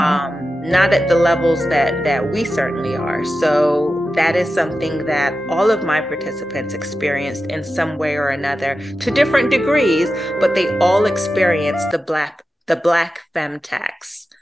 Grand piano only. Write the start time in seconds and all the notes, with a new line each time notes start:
Already playing: C2 C3 F3 C4 D4
0.08 F3
0.39 C3
0.71 C#2
1.01 F3
1.31 C4
1.62 F4
1.92 F3
2.21 G#2
2.52 F3
2.83 G#2
3.16 C4
3.52 F4
3.87 F3
4.27 G#2
4.70 C2
5.09 G3
5.45 C4
5.81 D#4
6.18 G3
6.54 G2
6.92 G3
7.30 G2
7.67 C4
8.02 D#4
8.39 G3
8.75 G2
9.07 C2
9.41 G3
9.72 D4
10.03 D#4
10.37 G3
10.69 G2
11.01 G3
11.33 G2
11.65 D4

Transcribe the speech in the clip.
Um, not at the levels that that we certainly are. So that is something that all of my participants experience experienced in some way or another to different degrees, but they all experienced the black the black femme tax.